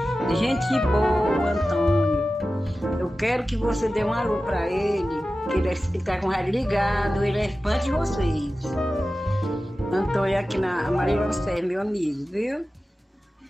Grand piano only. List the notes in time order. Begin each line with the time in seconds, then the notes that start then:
0.20 F#3 B3 D#4 F4 A4
0.83 F#3 B3 D#4 F4 A4
1.24 F3 A#3 C4 D4 A4
2.41 G3 A3 C4 D#4 A4
2.82 F3 A3 C4 D#4 A4
3.61 F3 A#3 D4 A4
4.24 G3 A#3 C#4 A4
5.46 F3 C4 D4 A4
7.05 F3 A3 D#4 G4
8.09 F3 G#3 B3 G4
8.63 D#3 A#3 C4 G4
9.42 F3 A#3 D4 A4
9.79 F3 A#3 D4 A4
10.47 G3 C4 D#4 A4
11.00 F#3 D4 D#4 C5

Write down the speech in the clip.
Gente boa, Antônio. Eu quero que você dê um alô pra ele, que ele, é, ele tá com o rádio ligado, ele é fã de vocês. Antônio aqui na Maria Lopes Ferro, meu amigo, viu?